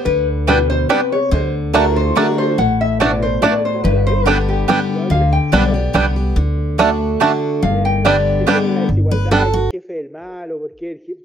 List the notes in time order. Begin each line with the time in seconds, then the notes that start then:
0.05 D2 D3 B4
0.47 B2 G3 B3 D4 G4 B4 D5 G5
0.70 C5
0.89 C3 G3 B3 D4 G4 B4 D5 G5
1.12 C#5
1.31 D2 D3 C5
1.73 D3 A3 D4 F#4 A#4 D5 A5
1.96 C5
2.15 D3 A3 D4 F#4 A#4 D5 A5
2.38 C5
2.58 A1 A2 F#5
2.81 E5
3.00 B2 A3 D4 F#4 D5 A5
3.22 C5
3.42 A2 A3 D4 F#4 D5 A5
3.65 C5
3.84 G1 G2 B4
4.07 C5
4.25 D3 G3 B3 D4 G4 A4 D5 G5
4.49 G4
4.68 D3 G3 B3 D4 G4 D5 G5
5.10 D2 D3 F5
5.33 G5
5.52 B1 D3 G3 B3 D4 G4 D5 G5
5.74 B3 G4
5.93 C2 D3 G3 B3 D4 G4 D5 G5
6.16 B3 G4
6.36 D2 D3
6.78 D3 A3 D4 F#4 D5 A5
7.20 D3 A3 D4 F#4 D5 A5
7.62 G1 G2 F5
7.85 G5
8.05 D3 G3 B3 D4 G4 D5 G5
8.47 D3 G3 B3 D4 G4 D5 G5
8.89 G1
9.11 B4
9.31 G3 B3 D4 A4
9.53 F#4